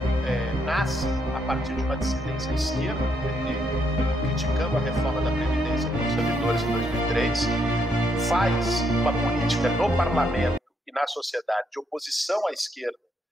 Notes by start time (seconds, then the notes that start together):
Already playing: C2 D#3 C4 G4 C5 D#5
0.03 C2 C3 G3 C4
0.29 C3 G3 G4
0.53 C2 C3 D#3 D#4
0.78 C3 G3 G4
1.02 C2 C3 C4
1.27 C2 C3 C4 G4
1.51 C2 C3 D#3 D#4
1.76 C2 C3 C4 G4
2.00 C2 C3 D#3 G#3 C4 G#4 C5 D#5
2.25 C3 D#4 G#4
2.49 C2 C3 C4 D#4
2.75 C3 D#4 G#4
2.88 D4
2.99 C2 C3 G#3 C4
3.24 C2 C3 G#4
3.48 C2 C3 C4 D#4
3.73 C2 C3 G#4
3.97 C2 C3 G#3 C4
4.22 C3 D#4 G#4
4.46 C2 C3 C4 D#4
4.71 C3 D#4 G#4
4.96 C2 C3 G#3 C4 D#4
5.20 C2 C3 G#4
5.45 C2 C3 C4 D#4
5.69 C2 C3 G#4
5.94 A#1 A#2 F3 A#3 D4 F4 A#4 D5 F5
6.19 A#3 F4 A#4 D5 F5
6.43 A#2 D4 F4 A#4 D5 F5
6.67 A#3 F4 A#4 D5 F5
6.81 D#4
6.92 A#2 A#3 D4 F4 A#4 D5 F5
7.18 A#2 F4 A#4 D5 F5
7.41 A#2 D4 F4 A#4 D5 F5
7.66 A#2 F4 A#4 D5 F5
7.90 A#2 A#3 D4 F4 A#4 D5 F5
8.15 A#3 F4 A#4 D5 F5
8.39 A#2 D4 F4 A#4 D5 F5
8.64 A#3 F4 A#4 D5 F5
8.77 D#4
8.89 A#2 A#3 D4 F4 A#4 D5 F5
9.14 A#2 F4 A#4 D5 F5
9.38 A#2 D4 F4 A#4 D5 F5
9.62 A#2 F4 A#4 D5 F5
9.87 F1 F2 F3 C4 F4 G#4 C5 F5
10.12 F3 C4 F4 G#4 C5 F5
10.36 F2 G#3 D#4 F4 G#4 C5 F5